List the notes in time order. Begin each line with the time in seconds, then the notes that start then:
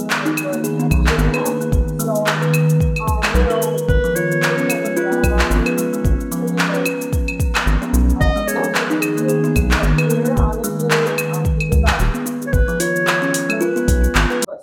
Already playing: D#3 B3 G#4
0.10 clap, shaker
0.25 D#4, shaker
0.37 claves, shaker
0.52 A#3, shaker
0.64 G#4, shaker
0.80 B3, shaker
0.91 B1, kick, claves, shaker
1.07 clap, shaker
1.18 G#1 B3, shaker
1.34 B4, claves, shaker
1.45 A#3, shaker
1.61 A#3, shaker
1.72 G#1 A#5, kick, shaker
1.88 shaker
1.99 G#3, shaker
2.15 shaker
2.27 clap, shaker
2.42 B4, shaker
2.54 claves, shaker
2.69 shaker
2.80 kick, shaker
2.96 claves, shaker
3.07 kick, shaker
3.23 G#3, clap, claves, shaker
3.34 B1 B4, shaker
3.50 A#4, shaker
3.62 B4, shaker
3.78 shaker
3.88 G#1 F3 C#4 G#4 B4, kick, shaker
4.04 F3, shaker
4.15 F4 C#5, shaker
4.32 shaker
4.43 clap, shaker
4.58 C#4, shaker
4.70 claves, shaker
4.85 G#3, shaker
4.97 F4 B4, shaker
5.12 B3, shaker
5.23 B1, kick, claves, shaker
5.39 clap, shaker
5.50 G#1 B3, shaker
5.66 B4, claves, shaker
5.77 G#3, shaker
5.93 G#3, shaker
6.04 G#1 A#5, kick, shaker
6.20 shaker
6.32 F3, shaker
6.47 shaker
6.59 clap, shaker
6.74 B4, shaker
6.86 claves, shaker
7.01 shaker
7.13 kick, shaker
7.28 claves, shaker
7.40 kick, shaker
7.55 clap, claves, shaker
7.66 G#1, shaker
7.82 B3, shaker
7.93 B1 B3, shaker
8.10 shaker
8.20 G#1 D#3 G#4 D#5, kick, shaker
8.36 G#3, shaker
8.47 G#4 C#5, shaker
8.64 shaker
8.74 B4, clap, shaker
8.90 D#4, shaker
9.00 G#4, claves, shaker
9.17 A#3, shaker
9.28 G#4, shaker
9.44 B3, shaker
9.56 B1, kick, claves, shaker
9.71 clap, shaker
9.83 G#1 B3, shaker
9.98 B4, claves, shaker
10.10 A#3, shaker
10.25 A#3, shaker
10.37 G#1, kick, shaker
10.53 shaker
10.64 G#3, shaker
10.80 shaker
10.91 clap, shaker
11.06 B4, shaker
11.18 claves, shaker
11.34 shaker
11.45 kick, shaker
11.60 claves, shaker
11.72 C#2, kick, shaker
11.87 kick, clap, claves, shaker
11.99 D#1, shaker
12.14 B3, shaker
12.26 B3, shaker
12.42 shaker
12.47 C#5
12.53 G#1 B4, kick, shaker
12.68 F3, shaker
12.80 F4 C#5, open hi-hat, shaker
12.96 shaker
13.07 clap, shaker
13.22 C#4, shaker
13.34 open hi-hat, shaker
13.49 G#3, claves, shaker
13.55 C#5
13.61 F4 B4, shaker
13.76 B3, shaker
13.88 B1, kick, open hi-hat, shaker
14.04 shaker
14.15 G#1 B3, clap, shaker
14.30 B4, shaker